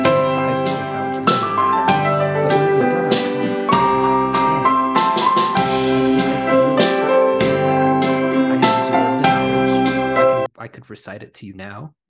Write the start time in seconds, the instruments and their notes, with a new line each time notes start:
0.04 fingered electric bass G1, steel-string acoustic guitar C3 G3 C4 E4 G4, upright piano E4 C5, tonewheel organ E4 G4 C5, kick, closed hi-hat
0.65 steel-string acoustic guitar G3 C4 E4 G4, tonewheel organ E4 G4 C5, closed hi-hat
1.27 steel-string acoustic guitar G3 C4 E4 G4, tonewheel organ E4 G4 A4, upright piano E6, snare, closed hi-hat
1.43 upright piano D6
1.58 upright piano C6
1.73 upright piano A5
1.88 fingered electric bass G1, steel-string acoustic guitar G2 D3 G3 B3 D4 G4, tonewheel organ D4 G4 B4, upright piano G5, kick, closed hi-hat
2.05 upright piano E5
2.20 upright piano D5
2.35 upright piano A4
2.49 steel-string acoustic guitar G3 B3 D4 G4, tonewheel organ D4 G4 B4, upright piano G4, closed hi-hat
2.80 upright piano B3 G4
3.10 steel-string acoustic guitar G3 B3 D4 G4, tonewheel organ D4 G4 B4, snare, closed hi-hat
3.41 steel-string acoustic guitar G3 B3 D4 G4
3.69 steel-string acoustic guitar C3 G3 C4, tonewheel organ E4 G4 C5, upright piano A#5 C#6
3.73 fingered electric bass C2, steel-string acoustic guitar E4 G4, upright piano D6, kick, closed hi-hat
4.03 upright piano A#5 D6
4.33 steel-string acoustic guitar G3 C4 E4 G4, tonewheel organ E4 G4 C5, upright piano A#5 D6, closed hi-hat
4.64 steel-string acoustic guitar C4 E4 G4, upright piano E5 C6
4.95 steel-string acoustic guitar G3 C4 E4 G4, tonewheel organ E4 G4 C5, upright piano E5 A5 C6, snare
5.16 snare
5.22 upright piano B5
5.26 upright piano C6
5.36 snare
5.55 fingered electric bass C2, steel-string acoustic guitar C3 G3 C4 E4 G4, tonewheel organ C4 E4 G4 C5, upright piano E5 G5, kick, crash
6.17 steel-string acoustic guitar G3 C4 E4, tonewheel organ C4 E4 G4 C5, closed hi-hat
6.21 steel-string acoustic guitar G4
6.47 steel-string acoustic guitar C4 E4 G4, upright piano C5 E5
6.77 steel-string acoustic guitar G3 C4 E4 G4, tonewheel organ C4 E4 G4 D5, upright piano G4 D5, snare, closed hi-hat
7.02 upright piano A4
7.09 upright piano A4 C5
7.40 fingered electric bass G1, steel-string acoustic guitar C3 G3 C4 E4 G4, tonewheel organ C4 E4 G4 C5, kick, closed hi-hat
8.01 steel-string acoustic guitar G3 C4 E4 G4, tonewheel organ C4 E4 G4 C5, closed hi-hat
8.31 steel-string acoustic guitar C4 E4 G4
8.62 steel-string acoustic guitar G3 C4 E4 G4, tonewheel organ C4 E4 G4 C5, upright piano E5 A5, snare, closed hi-hat
8.93 steel-string acoustic guitar C4 G4, upright piano F5 A5
9.24 fingered electric bass C2, steel-string acoustic guitar C3 G3 C4 E4 G4, tonewheel organ C4 E4 G4 C5, upright piano E5 G5, kick, closed hi-hat
9.85 steel-string acoustic guitar G3 C4 E4 G4, tonewheel organ C4 E4 G4 C5, closed hi-hat
10.16 upright piano C5 E5